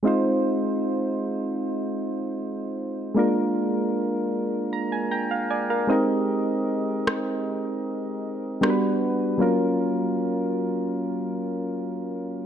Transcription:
<<
  \new Staff \with { instrumentName = "Synth keys" } { \time 4/4 \key f \dorian \tempo 4 = 77 << { r1 | r2 bes''16 aes''16 <g'' bes''>16 f''16 <d'' aes''>16 <bes' f''>16 ees''8 | r1 | r1 | } \\ { <aes c' ees' f' c''>1 | <aes bes d' f' bes'>2.~ <aes bes d' f' bes'>8 <aes c' ees' g' bes'>8~ | <aes c' ees' g' bes'>2. <g b d' fis' bes' b'>4 | <ges bes des' f' bes'>1 | } >> }
  \new DrumStaff \with { instrumentName = "Drums" } \drummode { \time 4/4 r4 r4 r4 r4 | r4 r4 r4 r4 | r4 ss4 r4 ss4 | r4 r4 r4 r4 | }
>>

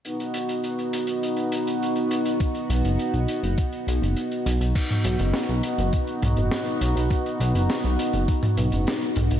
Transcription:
<<
  \new Staff \with { instrumentName = "Analog synth pad" } { \time 4/4 \key b \major \tempo 4 = 102 <b dis' fis'>1~ | <b dis' fis'>1 | <b dis' fis'>1~ | <b dis' fis'>1 | }
  \new Staff \with { instrumentName = "Analog synth bass" } { \clef bass \time 4/4 \key b \major r1 | r8 b,,16 fis,,16 r16 b,,16 r16 fis,,16 r8 b,,16 fis,,16 r8 b,,16 b,,16 | r8 b,,16 fis,,16 r16 b,,16 r16 fis,,16 r8 b,,16 fis,,16 r8 b,,16 b,,16 | r8 b,,16 fis,,16 r16 b,,16 r16 fis,,16 r8 b,,16 fis,,16 r8 b,,16 b,,16 | }
  \new DrumStaff \with { instrumentName = "Drums" } \drummode { \time 4/4 hh16 hh16 hh16 hh16 hh16 hh16 hh16 hh16 hh16 hh16 hh16 hh16 hh16 hh16 hh16 hh16 | <hh bd>16 hh16 hh16 hh16 hh16 hh16 hh16 hh16 <hh bd>16 hh16 hh16 hh16 hh16 hh16 hh16 hh16 | <cymc hh bd>16 <hh toml>16 hh16 hh16 <hh sn>16 hh16 hh16 hh16 <hh bd>16 hh16 <hh toml>16 hh16 <hh sn>16 hh16 hh16 hh16 | <hh bd>16 hh16 hh16 hh16 <hh sn>16 hh16 hh16 hh16 <hh bd>16 <hh toml>16 hh16 hh16 <hh sn>16 hh16 <hh toml>16 hh16 | }
>>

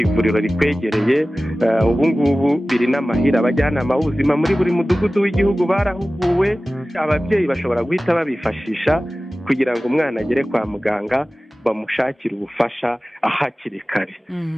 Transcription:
<<
  \new Staff \with { instrumentName = "FM electric piano" } { \time 4/4 \key ees \dorian \tempo 4 = 68 <f aes c' ees'>2 <ges bes c' f'>4. <ges bes des' ees'>8~ | <ges bes des' ees'>2 <ges bes c' f'>2 | <f aes c' ees'>2 <ges bes c' f'>4. <ges bes des' ees'>8~ | <ges bes des' ees'>2 <ges bes c' f'>2 | }
  \new Staff \with { instrumentName = "Fretless electric bass" } { \clef bass \time 4/4 \key ees \dorian f,16 r16 f,16 r16 bes,16 r16 ees,16 r16 ees,16 r16 ges,16 r8. aes,,16 r16 | aes,,16 r16 aes,,16 r16 des,16 r16 ges,16 r4 ees,16 c,16 r16 c16 r16 | f,16 r16 f,16 r16 bes,16 r16 ees,16 r16 ees,16 r16 ges,16 r8. aes,,16 r16 | aes,,16 r16 aes,,16 r16 des,16 r16 ges,16 r8. ees,16 r4 r16 | }
  \new DrumStaff \with { instrumentName = "Drums" } \drummode { \time 4/4 <hh bd>16 hh16 hh16 hh16 <hc hh>16 hh16 hh16 hh16 <hh bd>16 hh16 hh16 hh16 <hc hh>16 hh16 hh16 hh16 | <hh bd>16 hh16 hh16 hh16 <hc hh>16 hh16 <hc hh bd>16 hh16 <hh bd>16 hh16 <hh bd>16 hh16 <hc hh>16 hh16 hh16 hh16 | <hh bd>16 hh16 hh16 hh16 <hc hh>16 hh16 hh16 hh16 <hh bd>16 hh16 hh16 hh16 <hc hh>16 hh16 hh16 hh16 | <hh bd>16 hh16 hh16 hh16 <hc hh>16 hh16 <hc hh bd>16 hh16 <hh bd>16 hh16 <hh bd>16 hh16 <hc hh>16 hh16 <hh bd>16 hh16 | }
>>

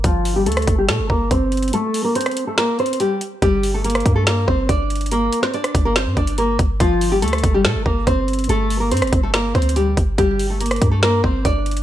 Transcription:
<<
  \new Staff \with { instrumentName = "Nylon-string guitar" } { \time 4/4 \key g \minor \tempo 4 = 142 <f f'>8. <g g'>16 <a a'>8. <g g'>16 <a a'>8 <bes bes'>8 <c' c''>4 | <a a'>8. <bes bes'>16 <c' c''>8. <a a'>16 <bes bes'>8 <c' c''>8 <g g'>8 r8 | <g g'>8. <a a'>16 <bes bes'>8. <a a'>16 <bes bes'>8 <c' c''>8 <d' d''>4 | <bes bes'>8. <c' c''>16 <d' d''>8. <bes bes'>16 <c' c''>8 <d' d''>8 <bes bes'>8 r8 |
<f f'>8. <g g'>16 <a a'>8. <g g'>16 <a a'>8 <bes bes'>8 <c' c''>4 | <a a'>8. <bes bes'>16 <c' c''>8. <a a'>16 <bes bes'>8 <c' c''>8 <g g'>8 r8 | <g g'>8. <a a'>16 <bes bes'>8. <a a'>16 <bes bes'>8 <c' c''>8 <d' d''>4 | }
  \new Staff \with { instrumentName = "808-style bass" } { \clef bass \time 4/4 \key g \minor g,,4 d,8 g,,8 bes,16 g,,16 g,,8 g,,4 | r1 | g,,4. g,4 g,,8 g,,4~ | g,,8 r4 g,,8. g,16 g,,4 g,,8 |
g,,4 d,8 g,,8 bes,16 g,,16 g,,8 g,,4 | g,,4 g,16 g,,16 g,,4 d,4 g,,8 | g,,4. g,4 g,,8 g,,4 | }
  \new DrumStaff \with { instrumentName = "Drums" } \drummode { \time 4/4 <hh bd>8 hho8 hh32 hh32 <hh ss>32 hh32 <hh bd>8 <hh sn>8 bd8 <hh bd>8 hh32 hh32 hh32 hh32 | hh8 hho8 hh32 hh32 <hh ss>32 hh32 hh8 \tuplet 3/2 { <hh ss sn>16 r16 r16 hh16 hh16 hh16 } hh8 hh8 | <hh bd>8 hho8 hh32 hh32 <hh ss>32 hh32 <hh bd>8 <hh sn>8 bd8 <hh bd>8 hh32 hh32 hh32 hh32 | hh8 hh16 sn16 hh16 <hh ss>16 <hh bd>8 <hh sn>8 <hh bd>16 hh16 hh8 <hh bd>8 |
<hh bd>8 hho8 hh32 hh32 <hh ss>32 hh32 <hh bd>8 <hh sn>8 bd8 <hh bd>8 hh32 hh32 hh32 hh32 | hh8 hho8 hh32 hh32 <hh ss>32 hh32 <hh bd>8 \tuplet 3/2 { <hh ss sn>16 r16 r16 <hh bd>16 hh16 hh16 } hh8 <hh bd>8 | <hh bd>8 hho8 hh32 hh32 <hh ss>32 hh32 <hh bd>8 <hh sn>8 bd8 <hh bd>8 hh32 hh32 hh16 | }
>>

